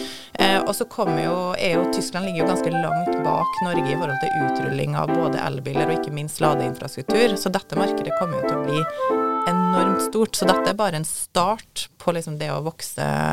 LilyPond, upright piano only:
\new Staff \with { instrumentName = "Upright piano" } { \time 4/4 \key a \minor \tempo 4 = 179 r4 <b e' g'>8 r4. <b e' g'>8 r8 | r4 <c' e' a'>8 r4 e''8 <c' e' a' d''>8 c''8 | r4 <c' f' a'>8 r4. <c' f' g'>8 r8 | r4 <c' e' g'>8 r4. <c' e' g'>8 r8 |
r4 <b e' g'>8 r4. <b e' g'>8 r8 | r4 <a d' g'>8 r4. <a d' g'>8 r8 | r4 <c' e' a'>8 r4. <c' e' a'>8 r8 | r4 <c' e' b'>8 r4. <c' e' a'>8 r8 | }